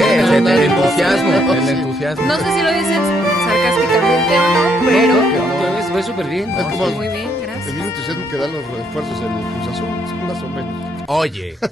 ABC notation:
X:1
M:2/4
L:1/16
Q:1/4=111
K:F
V:1 name="Violin"
g4 f4 | g6 z2 | c' a c' a c' b c' b | c' a c' a c' b c' b |
a4 b4 | a6 z2 | g2 f2 e d c2 | B8 |
F8- | F8 |]
V:2 name="Violin"
c'2 b2 a g f2 | e4 z4 | a2 g2 f e d2 | d'2 c'2 b a g2 |
c'2 b2 a3 g | f6 z2 | z2 A2 z2 A2 | z2 G2 z2 G2 |
F8- | F8 |]
V:3 name="Cello"
c2 B2 A G F2 | E4 z4 | A2 G2 F E D2 | d2 c2 B A G2 |
c2 B2 A3 G | F6 z2 | F,,4 ^F,,4 | G,,4 C,4 |
F,,8- | F,,8 |]
V:4 name="Viola"
B,4 D4 | C6 z2 | F,4 G,4 | F,4 E,4 |
F,4 C4 | F,6 z2 | z2 F2 z2 D2 | z2 D2 z2 E2 |
A,8- | A,8 |]